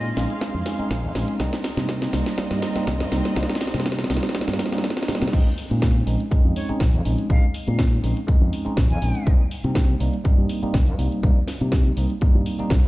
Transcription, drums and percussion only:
0.06 closed hi-hat soft
0.17 snare medium
0.17 open hi-hat loud
0.30 closed hi-hat soft
0.41 kick loud
0.41 snare medium
0.41 closed hi-hat medium
0.66 snare medium
0.66 open hi-hat loud
0.79 closed hi-hat medium
0.91 kick loud
0.91 snare medium
0.91 closed hi-hat medium
1.15 snare medium
1.15 open hi-hat loud
1.28 closed hi-hat medium
1.40 kick loud
1.40 snare medium
1.40 closed hi-hat medium
1.53 snare medium
1.53 closed hi-hat soft
1.64 snare medium
1.64 open hi-hat loud
1.77 snare medium
1.77 closed hi-hat medium
1.89 kick loud
1.89 snare medium
1.89 closed hi-hat medium
2.02 snare medium
2.02 closed hi-hat soft
2.13 snare medium
2.13 open hi-hat loud
2.26 snare medium
2.26 closed hi-hat medium
2.38 kick loud
2.38 snare loud
2.38 closed hi-hat medium
2.51 snare medium
2.62 snare medium
2.62 open hi-hat loud
2.76 snare medium
2.76 closed hi-hat medium
2.87 kick loud
2.87 snare loud
2.87 closed hi-hat medium
3.00 snare medium
3.12 snare loud
3.12 open hi-hat loud
3.25 snare medium
3.25 closed hi-hat medium
3.36 kick loud
3.36 snare loud
3.36 closed hi-hat medium
3.43 snare medium
3.49 snare medium
3.49 closed hi-hat soft
3.55 snare medium
3.61 snare loud
3.61 open hi-hat loud
3.67 snare medium
3.74 snare medium
3.74 closed hi-hat medium
3.80 snare medium
3.86 kick loud
3.86 snare loud
3.86 closed hi-hat medium
3.92 snare medium
3.99 snare medium
3.99 closed hi-hat soft
4.04 snare medium
4.10 snare loud
4.10 open hi-hat loud
4.17 snare medium
4.23 snare medium
4.23 closed hi-hat medium
4.29 snare medium
4.35 kick loud
4.35 snare loud
4.35 closed hi-hat medium
4.41 snare loud
4.48 snare medium
4.48 closed hi-hat soft
4.53 snare medium
4.59 snare loud
4.59 open hi-hat loud
4.66 snare medium
4.72 snare loud
4.72 closed hi-hat medium
4.78 snare medium
4.84 kick loud
4.84 snare loud
4.84 closed hi-hat medium
4.90 snare medium
4.97 snare loud
4.97 closed hi-hat soft
5.03 snare loud
5.08 snare loud
5.08 open hi-hat loud
5.15 snare loud
5.22 snare medium
5.22 closed hi-hat medium
5.28 snare loud
5.33 kick loud
5.33 closed hi-hat medium
5.33 crash loud
5.58 open hi-hat loud
5.71 closed hi-hat medium
5.82 kick loud
5.82 snare loud
5.82 closed hi-hat medium
6.07 open hi-hat loud
6.20 closed hi-hat medium
6.31 kick loud
6.31 closed hi-hat medium
6.56 open hi-hat loud
6.69 closed hi-hat medium
6.80 kick loud
6.80 snare loud
6.80 closed hi-hat medium
6.94 closed hi-hat soft
7.05 open hi-hat loud
7.18 closed hi-hat medium
7.30 kick loud
7.30 closed hi-hat medium
7.54 open hi-hat loud
7.68 closed hi-hat medium
7.79 kick loud
7.79 snare loud
7.79 closed hi-hat medium
8.04 open hi-hat loud
8.17 closed hi-hat medium
8.28 kick loud
8.28 closed hi-hat medium
8.53 open hi-hat loud
8.66 closed hi-hat medium
8.77 kick loud
8.77 snare loud
8.77 closed hi-hat medium
8.90 closed hi-hat soft
9.02 open hi-hat loud
9.15 closed hi-hat medium
9.27 kick loud
9.27 closed hi-hat medium
9.51 open hi-hat loud
9.64 closed hi-hat soft
9.75 kick loud
9.75 snare loud
9.75 closed hi-hat medium
10.00 open hi-hat loud
10.13 closed hi-hat medium
10.25 kick loud
10.25 closed hi-hat medium
10.49 open hi-hat loud
10.63 closed hi-hat medium
10.74 kick loud
10.74 snare loud
10.74 closed hi-hat medium
10.88 closed hi-hat soft
10.99 open hi-hat loud
11.12 closed hi-hat soft
11.23 kick loud
11.23 closed hi-hat medium
11.48 snare medium
11.48 open hi-hat loud
11.61 closed hi-hat medium
11.72 kick loud
11.72 snare loud
11.72 closed hi-hat medium
11.97 open hi-hat loud
12.10 closed hi-hat soft
12.21 kick loud
12.21 closed hi-hat medium
12.46 open hi-hat loud
12.59 closed hi-hat soft
12.70 kick loud
12.70 snare loud
12.70 closed hi-hat medium
12.84 closed hi-hat soft

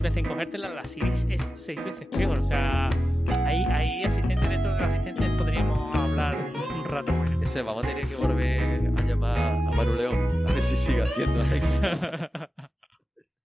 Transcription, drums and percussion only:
0.08 cajon slap soft
0.26 cajon slap soft
0.45 cajon slap soft
0.64 cajon slap medium
0.84 cajon slap medium
1.02 cajon slap soft
1.21 cajon slap soft
1.39 cajon bass loud
1.39 cajon slap loud
1.59 cajon slap soft
1.78 cajon slap soft
1.97 cajon slap soft
2.15 cajon slap soft
2.36 cajon slap medium
2.53 cajon slap soft
2.73 cajon slap soft
2.91 cajon bass loud
2.91 cajon slap loud
3.11 cajon slap soft
3.29 cajon slap soft
3.48 cajon slap soft
3.67 cajon slap medium
3.86 cajon slap soft
4.04 cajon slap soft
4.24 cajon slap soft
4.42 cajon bass loud
4.42 cajon slap loud
4.62 cajon slap soft
4.81 cajon slap soft
5.00 cajon slap soft
5.18 cajon slap medium
5.38 cajon slap medium
5.56 cajon slap soft
5.75 cajon bass medium
5.94 cajon bass loud
5.94 cajon slap loud
6.14 cajon slap soft
6.32 cajon slap soft
6.51 cajon slap soft
6.70 cajon slap medium
6.89 cajon slap medium
7.08 cajon slap soft
7.27 cajon slap medium
7.45 cajon bass loud
7.64 cajon slap soft
7.83 cajon bass loud
8.03 cajon bass medium
8.21 cajon slap medium
8.42 cajon slap medium
8.59 cajon slap soft
8.78 cajon slap soft
8.98 cajon bass loud
8.98 cajon slap loud
9.17 cajon slap soft
9.36 cajon slap soft
9.55 cajon slap soft
9.74 cajon slap medium
9.93 cajon slap soft
10.11 cajon slap soft
10.30 cajon slap soft
10.49 cajon bass loud
10.49 cajon slap loud
10.69 cajon slap soft
10.87 cajon slap soft
11.06 cajon slap soft
11.25 cajon slap soft
11.45 cajon slap medium
11.62 cajon slap soft
11.82 cajon slap soft

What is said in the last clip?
veces en cogértela, la Siri es seis veces peor. O sea, hay, hay asistentes dentro de los asistentes podríamos hablar un, un rato bueno. Eso, vamos a tener que volver a llamar a Manu León a ver si sigue haciendo Alexa.